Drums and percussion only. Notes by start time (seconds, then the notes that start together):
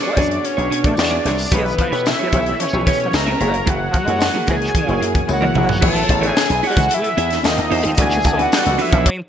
0.17 kick, closed hi-hat
0.31 closed hi-hat
0.45 closed hi-hat
0.59 closed hi-hat
0.72 closed hi-hat
0.84 kick, closed hi-hat
0.97 snare, tambourine
1.26 snare, closed hi-hat
1.39 closed hi-hat
1.52 kick, closed hi-hat
1.66 closed hi-hat
1.78 kick, closed hi-hat
1.93 closed hi-hat
2.06 snare, tambourine
2.19 closed hi-hat
2.32 kick, closed hi-hat
2.46 closed hi-hat
2.60 closed hi-hat
2.87 kick, closed hi-hat
3.00 closed hi-hat
3.13 snare, tambourine
3.41 closed hi-hat
3.54 closed hi-hat
3.67 kick, closed hi-hat
3.94 kick, closed hi-hat
4.07 closed hi-hat
4.20 snare, tambourine
4.47 kick, closed hi-hat
4.62 closed hi-hat
4.75 kick, closed hi-hat
4.89 closed hi-hat
5.02 closed hi-hat
5.15 kick, closed hi-hat
5.29 high tom, tambourine
5.42 mid tom
5.55 mid tom
5.69 floor tom
5.82 kick, crash
5.96 closed hi-hat
6.09 kick, closed hi-hat
6.23 closed hi-hat
6.37 snare, tambourine
6.50 closed hi-hat
6.63 open hi-hat
6.77 kick, closed hi-hat
6.91 closed hi-hat
7.04 closed hi-hat
7.18 closed hi-hat
7.30 snare, closed hi-hat
7.44 snare, tambourine
7.58 closed hi-hat
7.71 open hi-hat
7.85 closed hi-hat
7.97 kick, closed hi-hat
8.12 closed hi-hat
8.24 kick, closed hi-hat
8.39 closed hi-hat
8.52 snare, tambourine
8.66 closed hi-hat
8.79 open hi-hat
8.93 kick, closed hi-hat
9.06 kick, closed hi-hat